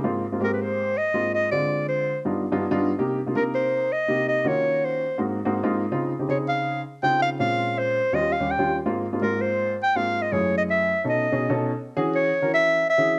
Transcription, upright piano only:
\new Staff \with { instrumentName = "Upright piano" } { \time 4/4 \key aes \major \tempo 4 = 164 <aes, bes c' f'>8 r16 <aes, bes c' f'>16 <aes, bes c' g'>4. r8 <aes, bes c' f'>4 | <d aes c' f'>4. r8 <g, b d' ees' f'>8 r16 <g, b d' ees' f'>16 r16 <g, b d' ees' f'>8 r16 | <c bes ees' g'>8 r16 <c bes ees' f'>16 <c bes ees' bes'>4. r8 <c bes ees' g'>4 | <ees bes des' f' ges'>4. r8 <aes, bes c' ees' ges'>8 r16 <aes, bes c' ees' ges'>16 r16 <aes, bes c' ees' f'>8 r16 |
<des c' ees' f'>8 r16 <des c' ees' g'>16 <des c' ees' aes'>4. r8 <des c' ees' f'>4 | <bes, aes c' des' f'>4. r8 <ees, g des' f'>8 r16 <ees, g des' g'>16 r16 <ees, g des' f'>8 r16 | <aes, bes c' f'>8 r16 <aes, bes c' f'>16 <aes, bes c' f'>4. r8 <aes, bes c' f'>4 | <ges, a fes' aes'>4. r8 <b, des' dis' a'>8 r16 <b, des' dis' aes'>16 r16 <b, des' dis' a'>8 r16 |
r8 <e cis' ges' gis'>4 r16 <e cis' ges' bes'>4 r8 <e cis' ges' gis'>8. | }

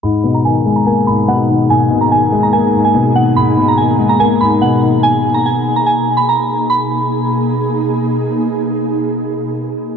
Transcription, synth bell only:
\new Staff \with { instrumentName = "Synth bell" } { \time 4/4 \key gis \minor \tempo 4 = 144 b''8. ais''16 gis''8. ais''16 gis''8 b''8 fis''8 r8 | gis''8. ais''16 gis''8. ais''16 gis''8. gis''8. fis''8 | b''8. ais''16 gis''8. ais''16 gis''8 b''8 fis''8 r8 | gis''8. ais''16 gis''8. ais''16 gis''8. b''16 ais''4 |
b''2. r4 | r1 | }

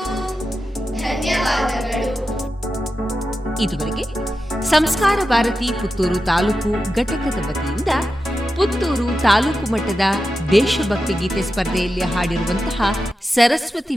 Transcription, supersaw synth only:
\new Staff \with { instrumentName = "Supersaw synth" } { \time 4/4 \key fis \minor \tempo 4 = 128 <a cis' fis' a' cis''>16 r8 <a cis' fis' a' cis''>16 r8 <a cis' fis' a' e''>8 r16 <a cis' fis' a' e''>16 <a cis' fis' a' b'>8 r16 <a cis' fis' a' fis''>8 r16 | <a cis' fis' a' cis''>16 r8 <a cis' fis' a' cis''>16 r8 <a cis' fis' a' e''>8 r16 <a cis' fis' a' e''>16 <a cis' fis' a' b'>8 r16 <a cis' fis' a' fis''>8 r16 | <a cis' fis' a' cis''>16 r8 <a cis' fis' a' cis''>16 r8 <a cis' fis' a' e''>8 r16 <a cis' fis' a' e''>16 <a cis' fis' a' b'>8 r16 <a cis' fis' a' fis''>8 r16 | <a cis' fis' a' cis''>16 r8 <a cis' fis' a' cis''>16 r8 <a cis' fis' a' e''>8 r16 <a cis' fis' a' e''>16 r8 <a cis' fis' a' fis''>16 <a cis' fis' a' fis''>16 <a cis' fis' a' b'>16 r16 |
<b cis' e' gis' b'>16 r8 <b cis' e' gis' b'>16 r8 <b cis' e' gis' cis''>8 r16 <b cis' e' gis' cis''>16 <b cis' e' gis' b'>8 r16 <b cis' e' gis' e''>8 r16 | <b cis' e' gis' b'>16 r8 <b cis' e' gis' b'>16 r8 <b cis' e' gis' cis''>8 r16 <b cis' e' gis' cis''>16 <b cis' e' gis' b'>8 r16 <b cis' e' gis' e''>8 r16 | <a b e' a' b'>16 r8 <a b e' a' b'>16 r8 <a b e' a' cis''>8 r16 <a b e' a' cis''>16 <a b e' a' b'>8 r16 <a b e' a' d''>8 r16 | }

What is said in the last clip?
ಧನ್ಯವಾದಗಳು. ಇದುವರೆಗೆ ಸಂಸ್ಕಾರ ಭಾರತಿ ಪುತ್ತೂರು ತಾಲೂಕು ಘಟಕದ ವತಿಯಿಂದ ಪುತ್ತೂರು ತಾಲೂಕು ಮಟ್ಟದ ದೇಶಭಕ್ತಿ ಗೀತೆ ಸ್ಪರ್ಧೆಯಲ್ಲಿ ಹಾಡಿರುವಂತಹ ಸರಸ್ವತಿ